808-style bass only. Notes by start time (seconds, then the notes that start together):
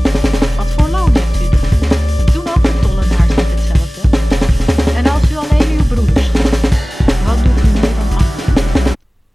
0.05 G1
0.24 G1
0.34 E1
0.80 A1
1.07 A1
1.35 E1
1.72 D2
2.19 A1
2.56 A1
2.83 E1
3.01 A1
4.04 A1
4.31 E1
4.68 D2
5.15 A1
5.52 A1
5.80 E1
5.98 C2
6.16 C2
6.26 A1
7.00 E1
7.27 B1
7.64 A1
8.11 E1
8.48 E1
8.75 B1